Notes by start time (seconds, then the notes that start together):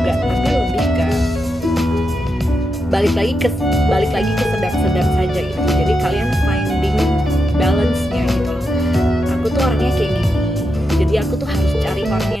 Already playing: E2 E5
0.21 B1 B3 F#5
0.50 B4
0.78 E2 D4 E5
1.06 G#4
1.35 C#5
1.63 E2 E4 B4
1.91 G#4
2.19 B1
2.47 D4
2.76 E2
3.04 E4
3.32 D4
3.60 D2 D4 F#5
3.88 A4
4.16 A1 A3 G#5
4.45 A4
4.73 D2 D4 F#5
5.01 F#4
5.29 D5
5.57 D2 D4 F#5
5.86 F#4
6.14 A1 G#5
6.42 D4
6.70 D2 F#5
6.99 E4
7.26 D4 D5
7.54 E2 D4 D5
7.82 B4
8.11 B1 B3 E5
8.24 C#5
8.39 B4
8.66 E2 D4 D5
8.94 F#4 E5
9.23 C#5
9.50 D2 D4 D5
9.79 F#4
10.07 A1
10.34 D4
10.64 D2
10.90 E4
11.18 D4
11.47 D2 D4 D5
11.74 A4
12.02 A1 A3 E5
12.31 A4